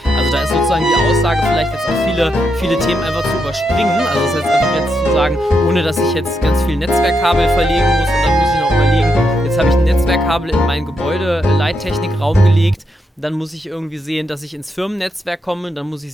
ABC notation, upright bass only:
X:1
M:4/4
L:1/8
Q:"Swing" 1/4=132
K:Fm
V:1 name="Upright bass" clef=bass
D,,4 A,,,4 | C,,4 G,,,4 | F,,4 C,,4 | F,,4 C,,4 |
F,,,2 G,,,2 C,, z A,,,2 | B,,,2 C,,2 D,, z E,,2 | F,,2 G,, z A,,2 G,,2 |]